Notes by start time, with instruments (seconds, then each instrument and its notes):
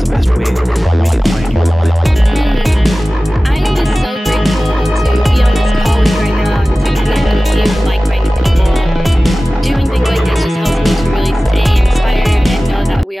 Already playing: wobble bass E1
0.05 closed hi-hat
0.16 kick
0.25 wobble bass B1, closed hi-hat
0.36 closed hi-hat
0.45 closed hi-hat, shaker
0.56 shaker
0.65 wobble bass A#1, closed hi-hat
0.76 snare, closed hi-hat
0.85 wobble bass E2
1.05 closed hi-hat, shaker
1.09 closed hi-hat
1.12 closed hi-hat
1.25 wobble bass E1, snare, closed hi-hat
1.45 closed hi-hat
1.56 wobble bass E2
1.65 closed hi-hat
1.85 closed hi-hat
1.96 closed hi-hat
2.05 wobble bass G#1, string section G#3 G#4 B4 D#5, clean electric guitar D#4, kick, closed hi-hat, shaker
2.16 clean electric guitar G#3, shaker
2.26 clean electric guitar G#3, closed hi-hat
2.36 clean electric guitar C#4, closed hi-hat
2.45 clean electric guitar G#3
2.56 clean electric guitar G#3
2.65 wobble bass G#1, clean electric guitar D#4, kick, closed hi-hat, shaker
2.69 closed hi-hat
2.72 clean electric guitar G#3, closed hi-hat
2.85 clean electric guitar G#3, snare, closed hi-hat
3.06 closed hi-hat
3.26 closed hi-hat
3.36 kick
3.46 wobble bass F#1, closed hi-hat
3.56 closed hi-hat
3.65 clean electric guitar G#4, closed hi-hat
3.76 clean electric guitar G#3, shaker
3.86 wobble bass F1, clean electric guitar G#3, closed hi-hat
3.96 clean electric guitar F#4, closed hi-hat
4.05 clean electric guitar G#3
4.16 clean electric guitar G#3
4.25 wobble bass G#1, clean electric guitar G#4, closed hi-hat, shaker
4.29 closed hi-hat
4.32 clean electric guitar G#3, closed hi-hat
4.46 snare, closed hi-hat
4.66 closed hi-hat
4.85 closed hi-hat
5.05 wobble bass B1, closed hi-hat
5.16 closed hi-hat
5.25 wobble bass G#1, clean electric guitar G#4, kick, closed hi-hat, shaker
5.36 clean electric guitar G#3, shaker
5.46 clean electric guitar G#3, closed hi-hat
5.56 clean electric guitar F#4, closed hi-hat
5.66 clean electric guitar G#3
5.76 clean electric guitar G#3
5.86 wobble bass G#1, clean electric guitar G#4, kick, closed hi-hat, shaker
5.89 closed hi-hat
5.92 clean electric guitar G#3, closed hi-hat
6.06 clean electric guitar G#3, snare, closed hi-hat
6.26 closed hi-hat
6.46 closed hi-hat
6.56 kick
6.65 wobble bass F#1, closed hi-hat
6.76 closed hi-hat
6.86 clean electric guitar D#4, closed hi-hat
6.96 clean electric guitar G#3, shaker
7.06 wobble bass F1, clean electric guitar G#3, closed hi-hat
7.16 clean electric guitar C#4, snare, closed hi-hat
7.26 wobble bass G#1, clean electric guitar G#3
7.36 clean electric guitar G#3
7.45 clean electric guitar D#4, closed hi-hat, shaker
7.49 closed hi-hat
7.52 clean electric guitar G#3, closed hi-hat
7.66 wobble bass F#1, clean electric guitar G#3, snare, closed hi-hat
7.76 wobble bass G#1
7.86 closed hi-hat
8.05 closed hi-hat
8.26 closed hi-hat
8.36 wobble bass B1, closed hi-hat
8.45 wobble bass E1, string section E3 E4, clean electric guitar E4, kick, closed hi-hat, shaker
8.56 clean electric guitar E3, shaker
8.65 clean electric guitar E3, closed hi-hat
8.76 clean electric guitar D#4, closed hi-hat
8.86 clean electric guitar E3
8.96 clean electric guitar E3
9.05 wobble bass E1, clean electric guitar E4, kick, closed hi-hat, shaker
9.09 closed hi-hat
9.12 clean electric guitar E3, closed hi-hat
9.26 clean electric guitar E3, snare, closed hi-hat
9.46 closed hi-hat
9.65 closed hi-hat
9.76 kick
9.86 wobble bass B1, closed hi-hat
9.96 closed hi-hat
10.05 clean electric guitar E4, closed hi-hat
10.16 clean electric guitar E3, shaker
10.25 wobble bass A#1, clean electric guitar E3, closed hi-hat
10.36 clean electric guitar D#4, closed hi-hat
10.46 clean electric guitar E3
10.56 clean electric guitar E3
10.65 wobble bass E1, clean electric guitar E4, closed hi-hat, shaker
10.69 closed hi-hat
10.72 clean electric guitar E3, closed hi-hat
10.85 clean electric guitar E3, snare, closed hi-hat
11.05 closed hi-hat
11.25 closed hi-hat
11.45 wobble bass G#1, closed hi-hat
11.56 closed hi-hat
11.65 wobble bass E1, clean electric guitar G#4, kick, closed hi-hat, shaker
11.76 clean electric guitar B3, shaker
11.85 clean electric guitar B3, closed hi-hat
11.96 clean electric guitar F#4, closed hi-hat
12.05 clean electric guitar B3
12.16 clean electric guitar B3
12.25 wobble bass E1, clean electric guitar G#4, kick, closed hi-hat, shaker
12.29 closed hi-hat
12.32 clean electric guitar B3, closed hi-hat
12.45 clean electric guitar B3, snare, closed hi-hat
12.65 closed hi-hat
12.85 closed hi-hat
12.96 kick